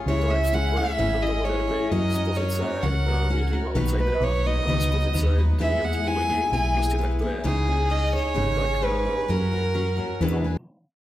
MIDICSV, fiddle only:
0, 0, Header, 1, 2, 480
1, 0, Start_track
1, 0, Tempo, 460829
1, 68, Time_signature, 4, 2, 24, 8
1, 11012, End_track
2, 0, Start_track
2, 0, Title_t, "Fiddle"
2, 0, Program_c, 0, 110
2, 78, Note_on_c, 0, 73, 84
2, 320, Note_on_c, 0, 76, 92
2, 335, Note_off_c, 0, 73, 0
2, 561, Note_on_c, 0, 78, 100
2, 576, Note_off_c, 0, 76, 0
2, 800, Note_on_c, 0, 76, 92
2, 816, Note_off_c, 0, 78, 0
2, 1276, Note_on_c, 0, 75, 83
2, 1292, Note_off_c, 0, 76, 0
2, 1506, Note_on_c, 0, 73, 81
2, 1522, Note_off_c, 0, 75, 0
2, 1980, Note_off_c, 0, 73, 0
2, 1986, Note_on_c, 0, 75, 91
2, 2464, Note_on_c, 0, 73, 80
2, 2479, Note_off_c, 0, 75, 0
2, 2953, Note_on_c, 0, 78, 80
2, 2968, Note_off_c, 0, 73, 0
2, 3672, Note_off_c, 0, 78, 0
2, 4161, Note_on_c, 0, 71, 79
2, 4413, Note_on_c, 0, 73, 86
2, 4428, Note_off_c, 0, 71, 0
2, 4653, Note_on_c, 0, 75, 96
2, 4669, Note_off_c, 0, 73, 0
2, 5602, Note_off_c, 0, 75, 0
2, 5851, Note_on_c, 0, 76, 86
2, 6092, Note_on_c, 0, 78, 83
2, 6107, Note_off_c, 0, 76, 0
2, 6324, Note_on_c, 0, 80, 96
2, 6340, Note_off_c, 0, 78, 0
2, 6793, Note_off_c, 0, 80, 0
2, 6799, Note_on_c, 0, 80, 83
2, 7242, Note_off_c, 0, 80, 0
2, 7767, Note_on_c, 0, 68, 86
2, 8241, Note_on_c, 0, 75, 91
2, 8257, Note_off_c, 0, 68, 0
2, 8476, Note_off_c, 0, 75, 0
2, 8482, Note_on_c, 0, 73, 100
2, 9212, Note_on_c, 0, 71, 91
2, 9228, Note_off_c, 0, 73, 0
2, 9685, Note_on_c, 0, 70, 86
2, 9701, Note_off_c, 0, 71, 0
2, 10637, Note_off_c, 0, 70, 0
2, 11012, End_track
0, 0, End_of_file